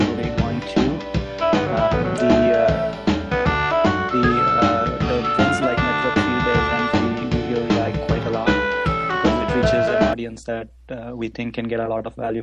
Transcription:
0.00 upright bass F#2, steel-string acoustic guitar A3 D4 F#4 A4
0.23 steel-string acoustic guitar D4 F#4 A4, kick, snare, ride
0.37 upright bass G1, steel-string acoustic guitar G3 D4 G4 B4, kick, ride
0.61 steel-string acoustic guitar D4 G4 B4, ride
0.76 upright bass B1, steel-string acoustic guitar G3 D4 G4 B4, snare, ride
0.99 steel-string acoustic guitar D4 G4 B4, ride
1.14 upright bass B1, steel-string acoustic guitar G3 D4 G4 B4, kick, ride
1.38 upright bass G1, steel-string acoustic guitar D4 G4 B4, tenor saxophone E4, ride
1.53 upright bass G1, steel-string acoustic guitar G3 D4 G4 B4, tenor saxophone B3, snare, ride
1.66 tenor saxophone F#3
1.76 steel-string acoustic guitar D4 G4 B4, tenor saxophone E4, kick, snare, ride
1.91 upright bass A1, steel-string acoustic guitar A2 E3 G3 C#4 G4 A4, tenor saxophone B3, kick, ride
2.04 tenor saxophone F#3
2.14 steel-string acoustic guitar G3 C#4 G4 A4, tenor saxophone A3, ride
2.29 upright bass C#2, steel-string acoustic guitar G3 C#4 G4 A4, snare, ride
2.54 steel-string acoustic guitar G3 C#4 G4 A4, ride
2.67 upright bass C#2, steel-string acoustic guitar A2 E3 G3 C#4 G4 A4, kick, ride
2.93 upright bass A1, steel-string acoustic guitar G3 C#4 G4 A4, ride
3.06 upright bass E2, steel-string acoustic guitar G3 C#4 G4 A4, snare, ride
3.31 steel-string acoustic guitar G3 C#4 G4 A4, tenor saxophone B3, kick, snare, ride
3.46 upright bass D2, steel-string acoustic guitar D3 A3 D4 F#4 A4, tenor saxophone D4, kick, ride
3.70 steel-string acoustic guitar D4 F#4 A4, tenor saxophone E4, muted upright bass stroke, ride
3.84 upright bass F#2, steel-string acoustic guitar A3 F#4 A4, tenor saxophone F#4, snare, ride
4.08 steel-string acoustic guitar D4 F#4 A4, tenor saxophone A4, muted upright bass stroke, ride
4.23 steel-string acoustic guitar D3 A3 D4 F#4 A4, tenor saxophone A4, kick, ride
4.47 upright bass D2, steel-string acoustic guitar D4 F#4 A4, ride
4.61 upright bass F#2, steel-string acoustic guitar A3 D4 F#4 A4, snare, ride
4.86 steel-string acoustic guitar D4 F#4 A4, kick, ride
5.00 upright bass D2, steel-string acoustic guitar D3 A3 D4 F#4 A4, kick, crash
5.24 steel-string acoustic guitar D4 F#4 A4, tenor saxophone A4, muted upright bass stroke, ride
5.38 upright bass F#2, steel-string acoustic guitar A3 D4 F#4 A4, tenor saxophone F4, snare, ride
5.62 steel-string acoustic guitar D4 F#4 A4, tenor saxophone F4, muted upright bass stroke, ride
5.76 upright bass F#2, steel-string acoustic guitar D3 A3 D4 F#4 A4, tenor saxophone D4, kick, ride
6.01 upright bass D2, steel-string acoustic guitar D4 F#4 A4, ride
6.16 upright bass F#2, steel-string acoustic guitar A3 D4 F#4 A4, tenor saxophone D4, snare, ride
6.40 steel-string acoustic guitar D4 F#4 A4, kick, ride
6.54 upright bass D2, steel-string acoustic guitar D3 A3 D4 F#4 A4, kick, ride
6.79 steel-string acoustic guitar D4 F#4 A4, ride
6.93 upright bass F#2, steel-string acoustic guitar A3 D4 F#4 A4, snare, ride
7.17 steel-string acoustic guitar D4 F#4 A4, muted upright bass stroke, ride
7.31 upright bass F#2, steel-string acoustic guitar D3 A3 D4 F#4 A4, kick, ride
7.55 upright bass D2, steel-string acoustic guitar D4 F#4 A4, ride
7.70 upright bass G#1, steel-string acoustic guitar A3 D4 F#4 A4, snare, ride
7.93 steel-string acoustic guitar D4 F#4 A4, muted upright bass stroke, kick, ride
8.08 upright bass A1, steel-string acoustic guitar A2 E3 G3 C#4 G4 A4, kick, ride
8.32 steel-string acoustic guitar G3 C#4 G4 A4, muted upright bass stroke, ride
8.47 upright bass C#2, steel-string acoustic guitar G3 G4 A4, tenor saxophone B4, snare, ride
8.71 steel-string acoustic guitar C#4 G4 A4, muted upright bass stroke, ride
8.75 steel-string acoustic guitar G3
8.86 upright bass C#2, steel-string acoustic guitar A2 E3 G3 C#4 G4 A4, tenor saxophone A4, kick, ride
9.09 upright bass A1, steel-string acoustic guitar G3 C#4 G4 A4, tenor saxophone F#4, ride
9.24 upright bass C#2, steel-string acoustic guitar G3 C#4 G4 A4, tenor saxophone E4, snare, ride
9.48 steel-string acoustic guitar G3 C#4 G4 A4, tenor saxophone B3, kick, snare, ride
9.63 upright bass A1, steel-string acoustic guitar A2 E3 G3 C#4 G4 A4, tenor saxophone A3, kick, ride
9.86 steel-string acoustic guitar G3 C#4 G4 A4, tenor saxophone A3, muted upright bass stroke, ride
10.01 upright bass C#2, steel-string acoustic guitar G3 C#4 G4 A4, snare, ride

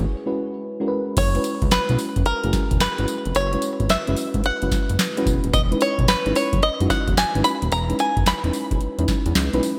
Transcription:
Already playing: fm electric piano G#3 C#4 E4 F#4 G#4 B4, five-string banjo C#5
0.26 fm electric piano G#3 C#4 E4 F#4 B4
0.80 fm electric piano G#3 C#4 E4 F#4 A#4
0.88 fm electric piano B4
1.17 analog synth bass F#1, five-string banjo C#5, kick, closed hi-hat, crash, tambourine
1.35 fm electric piano G#3 C#4 E4 F#4 B4, closed hi-hat
1.44 closed hi-hat, tambourine
1.62 analog synth bass C#2, kick, closed hi-hat
1.71 analog synth bass B1, five-string banjo B4, snare, clap, closed hi-hat, tambourine
1.89 analog synth bass B1, fm electric piano G#3 C#4 E4 F#4 B4, closed hi-hat
1.99 open hi-hat, tambourine
2.16 analog synth bass F#1, kick, closed hi-hat
2.26 five-string banjo A#4, closed hi-hat
2.44 analog synth bass F#1, fm electric piano G#3 C#4 E4 F#4 G#4, closed hi-hat
2.53 kick, snare, closed hi-hat, tambourine
2.71 analog synth bass E1, kick, closed hi-hat
2.80 analog synth bass G#1, five-string banjo B4, snare, clap, closed hi-hat, tambourine
2.98 analog synth bass G#1, fm electric piano G#3 C#4 E4 F#4 B4, closed hi-hat
3.08 closed hi-hat, tambourine
3.25 analog synth bass F1, closed hi-hat
3.35 analog synth bass F#1, five-string banjo C#5, closed hi-hat, tambourine
3.53 fm electric piano G#3 C#4 E4 F#4 B4, closed hi-hat
3.62 closed hi-hat, tambourine
3.80 analog synth bass G#1, kick, closed hi-hat
3.89 analog synth bass F#1, five-string banjo E5, snare, clap, closed hi-hat, tambourine
4.07 analog synth bass F#1, fm electric piano G#3 C#4 E4 F#4 B4, closed hi-hat
4.17 open hi-hat, tambourine
4.34 analog synth bass G#1, kick, closed hi-hat
4.44 five-string banjo F#5, closed hi-hat
4.62 analog synth bass F#1, fm electric piano G#3 C#4 E4 F#4 B4, closed hi-hat
4.71 kick, snare, closed hi-hat, tambourine
4.89 analog synth bass F#1, closed hi-hat
4.99 snare, clap, closed hi-hat, tambourine
5.17 fm electric piano G#3 C#4 E4 F#4 B4, closed hi-hat
5.26 analog synth bass E1, kick, closed hi-hat, tambourine
5.44 analog synth bass D#1, closed hi-hat
5.53 analog synth bass E1, five-string banjo D#5, kick, closed hi-hat, tambourine
5.71 fm electric piano G#3 C#4 D#4 E4 B4, closed hi-hat
5.81 five-string banjo C#5, closed hi-hat, tambourine
5.98 analog synth bass B1, kick, closed hi-hat
6.08 analog synth bass G#1, five-string banjo B4, snare, clap, closed hi-hat, tambourine
6.26 analog synth bass G#1, fm electric piano G#3 C#4 D#4 E4 B4, closed hi-hat
6.35 five-string banjo C#5, open hi-hat, tambourine
6.53 analog synth bass F#1, kick, closed hi-hat
6.63 five-string banjo D#5, closed hi-hat
6.80 analog synth bass F#1, fm electric piano G#3 C#4 D#4 E4 F#4, closed hi-hat
6.90 five-string banjo F#5, kick, snare, closed hi-hat, tambourine
7.08 analog synth bass E1, kick, closed hi-hat
7.17 analog synth bass G#1, five-string banjo G#5, snare, clap, closed hi-hat, tambourine
7.35 analog synth bass G#1, fm electric piano G#3 C#4 D#4 E4 B4, closed hi-hat
7.44 five-string banjo B5, closed hi-hat, tambourine
7.62 analog synth bass D#1, closed hi-hat
7.72 analog synth bass E1, five-string banjo A#5, closed hi-hat, tambourine
7.89 fm electric piano G#3 C#4 D#4 E4 B4, closed hi-hat
7.99 five-string banjo G#5, closed hi-hat, tambourine
8.17 analog synth bass F#1, kick, closed hi-hat
8.26 analog synth bass E1, five-string banjo B5, snare, clap, closed hi-hat, tambourine
8.44 analog synth bass E1, fm electric piano G#3 C#4 D#4 E4 B4, closed hi-hat
8.53 open hi-hat, tambourine
8.71 analog synth bass E1, kick, closed hi-hat
8.81 closed hi-hat
8.99 analog synth bass E2, fm electric piano G#3 C#4 D#4 E4 B4, closed hi-hat
9.08 kick, snare, closed hi-hat, tambourine
9.26 analog synth bass E2, closed hi-hat
9.35 analog synth bass C#2, snare, clap, closed hi-hat, tambourine
9.53 analog synth bass B1, fm electric piano G#3 C#4 D#4 E4 B4, closed hi-hat
9.63 open hi-hat, tambourine

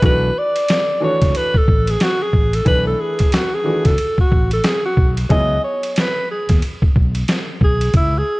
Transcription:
0.02 fretless electric bass B1, upright piano E3 A3 D4 F#4, alto saxophone B4, kick, ride
0.38 alto saxophone D5
0.56 ride
0.68 snare, hi-hat pedal, ride
1.00 upright piano E3 A3 D4 F#4, alto saxophone C#5
1.21 fretless electric bass C#2, kick, snare, ride
1.35 alto saxophone B4, ride
1.54 alto saxophone A4, kick
1.68 fretless electric bass A1, kick
1.87 alto saxophone G#4, ride
2.00 alto saxophone F#4, snare, hi-hat pedal, ride
2.22 alto saxophone G#4
2.33 fretless electric bass A1, kick
2.53 alto saxophone A4, ride
2.65 fretless electric bass B1, upright piano E3 A3 D4 B4, alto saxophone B4, kick, ride
2.87 alto saxophone A4
3.01 alto saxophone G#4
3.19 kick, ride
3.32 alto saxophone F#4, snare, hi-hat pedal, ride
3.54 alto saxophone G#4
3.64 upright piano E3 A3 D4 F#4
3.85 fretless electric bass C#2, alto saxophone A4, kick, snare, ride
3.98 ride
4.18 alto saxophone F#4, kick
4.32 fretless electric bass A1, kick
4.51 alto saxophone A4, ride
4.64 alto saxophone G#4, snare, hi-hat pedal, ride
4.85 alto saxophone F#4
4.97 fretless electric bass B1, kick
5.17 ride
5.29 fretless electric bass C#2, upright piano F#3 B3 E4 G#4, alto saxophone D#5, kick, ride
5.64 alto saxophone C#5
5.83 ride
5.92 alto saxophone C#5, hi-hat pedal, ride
5.98 alto saxophone B4, snare
6.31 alto saxophone G#4
6.49 fretless electric bass D#2, kick, snare, ride
6.62 ride
6.82 kick
6.96 fretless electric bass B1, kick
7.15 ride
7.28 snare, hi-hat pedal, ride
7.61 fretless electric bass B1, alto saxophone G#4, kick
7.81 ride
7.94 fretless electric bass C#2, alto saxophone E4, kick, ride
8.18 alto saxophone G#4

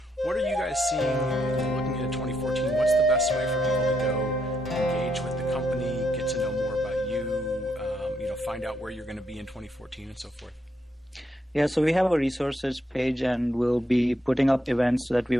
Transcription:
0.17 dizi C5
0.43 dizi D#5
0.47 dizi D#5 F5
0.55 dizi G#5
0.70 dizi F5
0.98 guzheng C3, dizi C5
1.31 guzheng G#3
1.59 guzheng C4
2.41 dizi C5
2.71 dizi D#5
3.14 dizi F5
3.30 guzheng C3, dizi C5
3.64 guzheng G#3
3.99 guzheng C4
4.65 guzheng C3
4.70 guzheng F3
4.76 guzheng C4, dizi C5

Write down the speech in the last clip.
what are you guys seeing? You know, looking into 2014, what's the best way for people to go engage with the company, get to know more about you, um, you know, find out where you're going to be in 2014 and so forth? Yeah, so we have a resources page, and we'll be putting up events that we